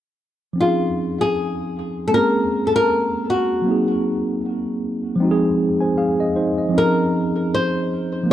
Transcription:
0.53 F3 C4
0.58 C#4 D#4 F4
0.62 G#4
1.21 G#4
2.07 G#3 A#3 A4
2.13 C4 C#4 A#4
2.18 G#4
2.67 A4
2.76 A#4
3.30 F#4
3.62 F#3 A#3
3.67 C4 D#4
3.71 G#4
5.16 F3 G#3
5.20 C4 D#4
5.25 F#4
5.31 G#4
5.81 C5 G#5
5.98 G#4 F5
6.20 D#5
6.36 D#4 C5
6.58 D#5
6.69 F3 C4
6.73 C#4 D#4
6.78 G#4 A#4
7.54 C5
8.23 F3 A#3
8.28 G#3 C#4

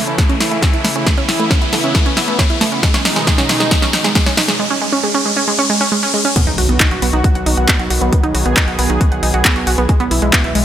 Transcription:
Already playing: C#3 E3 A3 E4, riser
0.07 C#4, closed hi-hat
0.18 A3, kick, snare, closed hi-hat
0.29 C#4, closed hi-hat
0.40 E4, snare, open hi-hat
0.51 A3, closed hi-hat
0.62 C#4, kick, snare, closed hi-hat
0.73 E4, closed hi-hat
0.84 A3, snare, open hi-hat
0.96 C#4, closed hi-hat
1.06 A3 B3, kick, snare, closed hi-hat
1.18 C#4, closed hi-hat
1.29 E4, snare, open hi-hat
1.40 A3, closed hi-hat
1.51 C#4, kick, snare, closed hi-hat
1.62 E4, closed hi-hat
1.73 A3, snare, open hi-hat
1.84 C#4, closed hi-hat
1.95 A3, kick, snare, closed hi-hat
2.06 C#4, closed hi-hat
2.17 E4, snare, open hi-hat
2.28 A3, closed hi-hat
2.39 C#4, kick, snare, closed hi-hat
2.50 E4, closed hi-hat
2.61 A3, snare, open hi-hat
2.72 C#4, closed hi-hat
2.83 B2 D#3 G#3 D#4, kick, snare, closed hi-hat
2.94 C#4, snare, closed hi-hat
3.05 D#4, snare, open hi-hat
3.16 G#3, snare, closed hi-hat
3.27 G#3, kick, snare, closed hi-hat
3.38 C#4, snare, closed hi-hat
3.49 D#4, snare, open hi-hat
3.60 G#3, snare, closed hi-hat
3.71 G#3, kick, snare, closed hi-hat
3.82 C#4, snare, closed hi-hat
3.93 D#4, snare, open hi-hat
4.04 G#3, snare, closed hi-hat
4.15 G#3, kick, snare, closed hi-hat
4.26 C#4, snare, closed hi-hat
4.37 D#4, snare, open hi-hat
4.48 G#3, snare, closed hi-hat
4.59 G#3
4.70 C#4
4.82 G#3
4.93 C#4
5.04 G#3
5.15 C#4
5.25 G#3
5.37 C#4
5.48 G#3
5.59 C#4
5.70 G#3
5.81 C#4
5.92 G#3
6.03 C#4
6.14 G#3
6.25 C#4
6.36 D#3 F#3 B3 F#4, kick, closed hi-hat, crash, impact
6.47 B1 D#4, closed hi-hat
6.58 B1 F#4, open hi-hat
6.69 B1 B3, closed hi-hat
6.80 D#4, kick, clap, closed hi-hat
6.91 B1 F#4, closed hi-hat
7.02 B1 B3, open hi-hat
7.13 B1 D#4, closed hi-hat
7.24 F#4, kick, closed hi-hat
7.35 B1 F#5, closed hi-hat
7.46 B1 D#4, open hi-hat
7.57 B1 F#4, closed hi-hat
7.68 B3, kick, clap, closed hi-hat
7.79 B1 F#4, closed hi-hat
7.90 B1 F#4, open hi-hat
8.01 B1 B3, closed hi-hat
8.12 B3 G#4, kick, closed hi-hat
8.23 B1 D#4, closed hi-hat
8.35 B1 F#4, open hi-hat
8.46 B1 B3, closed hi-hat
8.57 D#4, kick, clap, closed hi-hat
8.68 B1 F#4, closed hi-hat
8.79 B1 B3, open hi-hat
8.90 B1 D#4, closed hi-hat
9.01 F#4, kick, closed hi-hat
9.12 B1 F#5, closed hi-hat
9.23 B1 D#4, open hi-hat
9.34 B1 F#4, closed hi-hat
9.45 B3, kick, clap, closed hi-hat
9.56 B1 F#4, closed hi-hat
9.67 B1 F#4, open hi-hat
9.78 B1 B3, closed hi-hat
9.89 B2 E3 G#3 E4, kick, closed hi-hat
10.00 B1 B3, closed hi-hat
10.11 B1 E4, open hi-hat
10.22 B1 G#3, closed hi-hat
10.33 B3, kick, clap, closed hi-hat
10.44 B1 E4, closed hi-hat
10.55 B1 G#3, open hi-hat

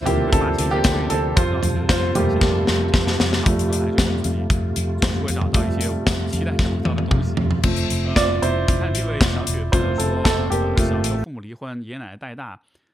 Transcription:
Already playing: C3 F3 D4 E4 F4 A4 C5 D5
0.06 D2 F3 A#3 C4 E4 G4, closed hi-hat, floor tom
0.32 D2 C4 A4, kick, closed hi-hat
0.58 D2, closed hi-hat
0.71 A#3 G4
0.84 D2, kick, snare, closed hi-hat
1.10 D2 C4 A4, closed hi-hat
1.36 F2 G3 F4 A4 C5, kick, closed hi-hat
1.63 F2, closed hi-hat, floor tom
1.89 F2 F4 C5, kick, snare, closed hi-hat
2.15 F2 G3 A3 A#3 F4 G4, closed hi-hat, floor tom
2.41 F2, kick, snare
2.67 F2, snare
2.94 F2, kick, snare
3.07 snare
3.20 F2, snare
3.33 snare
3.46 F2 C3 F3 G3 A3 F4, kick, closed hi-hat
3.59 closed hi-hat
3.73 closed hi-hat
3.98 F2, kick, snare, closed hi-hat
4.24 F2, closed hi-hat
4.50 F2, kick, closed hi-hat
4.76 F2, closed hi-hat
5.02 F2, kick, snare, closed hi-hat
5.28 F2, closed hi-hat
5.41 floor tom
5.54 F2 F3 G3 A3, kick, closed hi-hat
5.81 closed hi-hat
6.07 F2, kick, snare, closed hi-hat
6.33 F2, closed hi-hat
6.59 F2, kick, snare
6.85 F2, high tom
6.98 high tom
7.11 F2, kick, mid tom
7.37 F2, floor tom
7.51 floor tom
7.63 F1 F3 A3 C4, kick, crash
7.76 closed hi-hat
7.90 F1, closed hi-hat
8.16 F1 F4 D5, kick, snare, closed hi-hat
8.42 F1 E4 C5, closed hi-hat
8.68 F1, kick, closed hi-hat
8.95 A1, closed hi-hat
9.21 F1, kick, snare, closed hi-hat
9.47 E1, closed hi-hat
9.72 F1 F3 A3 C4 F4 C5, kick, closed hi-hat
9.98 F1 C4 A4, closed hi-hat
10.24 F1 C4 A4, kick, snare, closed hi-hat
10.50 F1 A#3 G4, closed hi-hat
10.76 F1 A3 F4, kick, closed hi-hat
11.04 A1, closed hi-hat

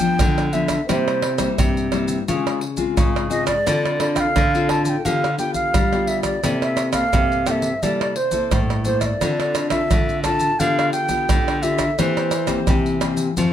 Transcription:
Already playing: G2 G5
0.00 F3 B3 D4
0.19 D3, pandeiro, tamborim, maracas, surdo
0.38 pandeiro, tamborim, maracas
0.53 F3 B3 D4 E5, pandeiro, maracas, surdo
0.68 pandeiro, tamborim, maracas, surdo
0.89 C3 G3 A#3 E4 C5, pandeiro, tamborim, maracas, surdo
1.08 pandeiro, tamborim, maracas
1.22 pandeiro, tamborim
1.38 G3 A#3 E4, pandeiro, tamborim, maracas, surdo
1.58 G2 C3, pandeiro, tamborim, maracas, surdo
1.77 pandeiro, maracas
1.92 G3 A#3 E4, pandeiro, tamborim, maracas, surdo
2.08 pandeiro, maracas
2.28 C#3 G#3 C4 F4, pandeiro, maracas, surdo
2.47 pandeiro, tamborim, maracas
2.61 pandeiro
2.77 G#3 C4 F4, pandeiro, maracas, surdo
2.97 G#2 C#3, pandeiro, tamborim, maracas, surdo
3.16 pandeiro, tamborim, maracas
3.30 G#3 C4 F4 D#5, pandeiro, maracas, surdo
3.47 D5, pandeiro, tamborim, maracas, surdo
3.66 D3 C4 F4 A4, pandeiro, tamborim, maracas, surdo
3.85 pandeiro, tamborim, maracas
4.00 C4 F4 A4, pandeiro, tamborim
4.16 G5, pandeiro, tamborim, maracas, surdo
4.20 F5
4.36 D3, pandeiro, tamborim, maracas, surdo
4.54 C4 F4 A4, pandeiro, maracas
4.69 A5, pandeiro, tamborim, surdo
4.85 A5, pandeiro, maracas
4.89 G5
5.05 D3 B3 F4 G4 F5, pandeiro, maracas, surdo
5.24 pandeiro, tamborim, maracas
5.38 B3 F4 G4 G5, pandeiro, maracas
5.54 F5, pandeiro, maracas, surdo
5.74 D3 G3, pandeiro, tamborim, maracas, surdo
5.93 B3 F4 G4, pandeiro, tamborim, maracas
6.07 E5, pandeiro
6.23 D5, pandeiro, tamborim, maracas, surdo
6.43 C3 A#3 E4 A4, pandeiro, tamborim, maracas, surdo
6.62 E5, pandeiro, tamborim, maracas
6.77 pandeiro, tamborim, maracas
6.93 A#3 A4 F5, pandeiro, tamborim, maracas, surdo
7.13 G2 C3, pandeiro, tamborim, maracas, surdo
7.32 pandeiro, maracas
7.46 A#3 E4 A4 G5, pandeiro, tamborim, maracas, surdo
7.51 E5
7.62 pandeiro, maracas
7.83 C3 G3 A#3 E4 A4 D5, pandeiro, maracas, surdo
8.01 pandeiro, tamborim, maracas
8.16 C5, pandeiro
8.31 A#3 E4 A4, pandeiro, maracas, surdo
8.51 G2 A2, pandeiro, tamborim, maracas, surdo
8.70 pandeiro, tamborim, maracas
8.85 A#3 E4 A4 C5, pandeiro, maracas, surdo
9.01 E5, pandeiro, tamborim, maracas, surdo
9.05 D5
9.21 D3 C4 F4 A4, pandeiro, tamborim, maracas, surdo
9.40 pandeiro, tamborim, maracas
9.55 pandeiro, tamborim, maracas
9.70 C4 F4 A4 E5, pandeiro, tamborim, maracas, surdo
9.91 A2 D3, pandeiro, tamborim, maracas, surdo
10.09 pandeiro, maracas
10.24 C4 F4 A4 A5, pandeiro, tamborim, maracas, surdo
10.40 pandeiro, maracas
10.60 D3 B3 F4 G4 F5, pandeiro, maracas, surdo
10.79 pandeiro, tamborim, maracas
10.92 G5, pandeiro, maracas
11.09 B3 F4 G4, pandeiro, maracas, surdo
11.29 D3, pandeiro, tamborim, maracas, surdo
11.48 pandeiro, tamborim, maracas
11.62 B3 F4 G4 E5, pandeiro, maracas
11.79 pandeiro, tamborim, maracas, surdo
11.98 E3 A#3 C4 G4 C5, pandeiro, tamborim, maracas, surdo
12.17 pandeiro, tamborim, maracas
12.31 pandeiro, tamborim, maracas
12.47 A#3 C4 G4, pandeiro, tamborim, maracas, surdo
12.67 C3 E3, pandeiro, tamborim, maracas, surdo
12.86 pandeiro, maracas
13.01 A#3 C4 G4, pandeiro, tamborim, maracas, surdo
13.17 pandeiro, maracas
13.37 F2 F3 A3 C4, pandeiro, maracas, surdo

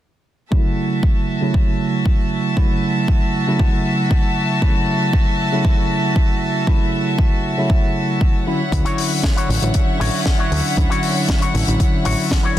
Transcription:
0.51 C#3 F#3 A3 E4 F#4 E5 A5, kick
1.03 kick
1.41 C#3 F#3 A3 E4
1.54 kick
2.06 kick
2.56 C#3 F#3 A3 E4, kick
3.08 kick
3.46 C#3 F#3 A3 E4
3.59 kick
4.11 kick
4.61 C#3 F#3 A3 E4, kick
5.13 kick
5.52 C#3 F#3 A3 E4
5.65 kick
6.16 kick
6.67 C#3 F#3 A3 E4, kick
7.19 kick
7.57 C#3 F#3 A3 E4
7.70 kick
8.21 kick
8.46 D3 F#3 C#4 E4 C#5 E5 F#5
8.72 D2 D3 F#3 C#4 E4, kick, closed hi-hat
8.84 E4 F#4 C#5, closed hi-hat
8.98 open hi-hat
9.24 kick, snare, closed hi-hat
9.36 E4 F#4 C#5, closed hi-hat
9.49 A1, open hi-hat
9.62 A1 D3 F#3 C#4 E4, muted clean electric guitar stroke, closed hi-hat
9.74 kick, closed hi-hat
9.99 A1 E4 F#4 C#5, open hi-hat
10.26 kick, snare
10.38 E4 F#4 C#5
10.52 D2, open hi-hat
10.77 D2 D3 F#3 C#4 E4, kick, closed hi-hat
10.89 E4 F#4 C#5, closed hi-hat
11.03 open hi-hat
11.29 kick, snare, closed hi-hat
11.41 E4 F#4 C#5, closed hi-hat
11.54 A1, open hi-hat
11.67 A1 D3 F#3 C#4 E4, muted clean electric guitar stroke, closed hi-hat
11.80 kick, closed hi-hat
12.04 A1 E4 F#4 C#5, open hi-hat
12.31 kick, snare, closed hi-hat
12.43 E4 F#4 C#5

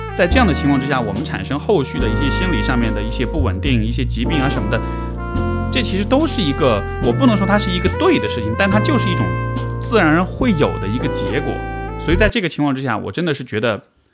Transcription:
Already playing: A1 F3 A3 C4 D4 A4 E5
0.09 G4
0.30 D#2 F#3 A#3 C#4 D#4 F5, brush sweep, snare
0.37 F#4
1.16 snare, hi-hat pedal
1.80 A#4
1.95 A#3 F#4
1.99 G#1 C4, brush sweep, snare
2.03 D#4 G#4
2.82 C5, snare, hi-hat pedal
3.24 A#4
3.38 F2
3.65 A#1, brush sweep, snare
4.24 F3 A#3 C4 D4 A4
4.32 G4
4.51 snare, hi-hat pedal
4.58 E4
5.18 F4
5.35 F1 A#3 C4 F4, brush sweep, snare
6.19 snare, hi-hat pedal
6.27 G4
7.01 B1 B2 F3 A3 D4 A4, brush sweep, snare
7.11 A4
7.85 F2, snare, hi-hat pedal
7.94 B4
8.39 B4
8.54 C5
8.70 A#1 F3 A#3 C4 D4 G#4, brush sweep, snare
9.56 A#4, snare, hi-hat pedal
9.84 C5
10.16 D5
10.40 A1, brush sweep
10.48 A4
10.99 E3 B3 C4 D4 G4
11.04 B4
11.26 snare, hi-hat pedal
11.31 G4
11.89 A4
12.09 E1, brush sweep
12.15 B4

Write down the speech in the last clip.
在这样的情况之下，我们产生后续的一些心理上面的一些不稳定、一些疾病啊什么的，这其实都是一个我不能说它是一个对的事情，但它就是一种自然而然会有的一个结果。所以在这个情况之下，我真的是觉得